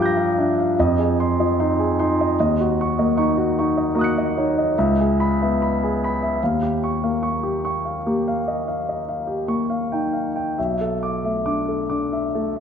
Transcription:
Already playing: G2 F3 D4 G4 F5 A#5
0.00 D6 G6
0.05 A#6
0.17 F5
0.38 D4 E5
0.59 F5
0.79 F2 D#5
0.99 G#4
1.20 C6
1.39 F3 D#5
1.60 D#4 C6
1.79 G#4
1.99 D#4 C6
2.21 D#5
2.40 D#2 D#5
2.60 F#4
2.81 C#6
2.99 A#3 D#5
3.17 D#4 C#6
3.38 F#4
3.59 D#4 C#6
3.77 D#5
3.95 A#3 F#4 A#5
3.99 D#6 F#6
4.04 C#7
4.18 D#5
4.37 D#4 C#5
4.58 D#5
4.78 C#2 E5
5.00 G#4
5.20 B5
5.42 B3 E5
5.62 B5
5.83 G#4
6.04 B5
6.23 E5
6.43 D#2 F5
6.63 G4
6.84 C#6
7.04 A#3 F5
7.23 C#6
7.43 G4
7.65 C#6
7.85 F5
8.06 A#3 G4
8.28 F5
8.48 D#5
8.68 F5
8.89 D#5
9.09 F5
9.27 G4
9.48 A#3 C#6
9.70 F5
9.92 D#4 G5
10.13 F5
10.36 G5
10.58 B1 E5
10.81 A4
11.03 D6
11.24 A3 E5
11.45 D4 D6
11.69 A4
11.90 D4 D6
12.13 E5
12.35 A3 A4
12.56 E5

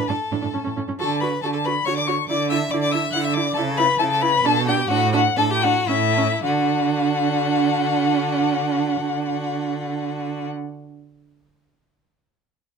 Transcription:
0.08 A2 D4 A4 A5
0.32 A2 D4
0.42 A2 D4
0.53 A2 C#4
0.64 A2 C#4
0.77 A2 C#4
0.88 A2 C#4
0.99 D3 F#4 A4 A5
1.20 F#4 B4 B5
1.42 D3 F#4 A4 A5
1.53 A4 A5
1.64 F#4 B4 B5
1.85 D3 F#4 C#5 C#6
1.97 D5 D6
2.07 F#4 C#5 C#6
2.28 D3 E4 D5 D6
2.50 E4 E5 E6
2.70 D3 E4 D5 D6
2.82 D5 D6
2.92 E4 E5 E6
3.12 D3 E4 F#5 F#6
3.23 E5 E6
3.34 E4 D5 D6
3.54 C#3 E4 A4 A5
3.77 E4 B4 B5
3.99 C#3 E4 A4 A5
4.10 A4 A5
4.21 E4 B4 B5
4.44 B2 D4 A4 A5
4.67 D4 G4 G5
4.88 A2 D4 F#4 F#5
5.13 D4 F#4 F#5
5.36 A2 D4 A4 A5
5.50 G4 G5
5.61 D4 F#4 F#5
5.88 A2 C#4 E4 E5
6.17 C#4
6.44 D3 D4 F#4 F#5

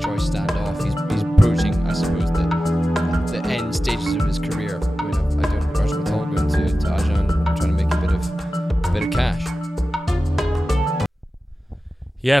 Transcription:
Already playing: B3 D4
0.04 low woodblock
0.18 E2 D3, kick, cabasa
0.36 cabasa
0.49 kick, snare, djembe tone, cabasa
0.66 djembe slap, cabasa
0.79 B1 D3, djembe tone, cabasa
0.97 E3, cabasa
1.10 G#2, djembe slap, cabasa
1.41 E2 E3, djembe tone, cabasa
1.48 G#4
1.58 G#3, djembe bass, cabasa
1.72 kick, cabasa
1.89 F3, cabasa
2.03 djembe slap, djembe tone, cabasa
2.20 E3, kick, cabasa
2.34 E3, djembe bass, cabasa
2.51 E3, low woodblock
2.65 E2 E3, cabasa
2.83 cabasa
2.96 F3, snare, cabasa
3.13 F3, djembe tone, djembe bass, cabasa
3.28 cabasa
3.44 G#2, djembe slap, cabasa
3.58 E2 E3, cabasa
3.75 kick, djembe tone, djembe bass
3.89 djembe slap, cabasa, low woodblock
4.06 D4, djembe tone, cabasa
4.19 D2 D3 E3, kick, cabasa
4.38 cabasa
4.51 djembe slap, cabasa
4.69 cabasa
4.82 djembe bass, cabasa
4.99 low woodblock
5.12 D2 D3, kick, cabasa
5.31 cabasa
5.43 kick, snare, djembe tone, cabasa
5.61 djembe slap, cabasa
5.75 A1 D3, djembe tone, cabasa
5.92 E3, cabasa
6.06 G#2, djembe slap, cabasa
6.36 D2 E3, djembe tone, cabasa
6.54 G#3, djembe bass, cabasa
6.67 kick, cabasa
6.85 F3, cabasa
6.98 djembe slap, djembe tone, cabasa
7.15 E3, kick, cabasa
7.29 E3, djembe bass, cabasa
7.46 E3, low woodblock
7.60 D2 E3, cabasa
7.78 cabasa
7.91 F3, snare, cabasa
8.08 F3, djembe tone, djembe bass, cabasa
8.23 cabasa
8.39 djembe slap, cabasa
8.53 E3, cabasa
8.70 kick, djembe tone, djembe bass
8.84 F2, djembe slap, cabasa, low woodblock
9.01 D4, djembe tone, cabasa
9.15 E2 E3, kick, cabasa
9.33 cabasa
9.46 djembe slap, cabasa
9.64 cabasa
9.77 djembe bass, cabasa
9.94 low woodblock
10.07 E2 D3 F4, kick, cabasa
10.12 B3
10.25 cabasa
10.38 G#4, kick, snare, djembe tone, cabasa
10.55 djembe slap, cabasa
10.67 B1 D3 A4 G#5, djembe tone, cabasa
10.86 E3, cabasa
11.00 G#2 B4, djembe slap, cabasa

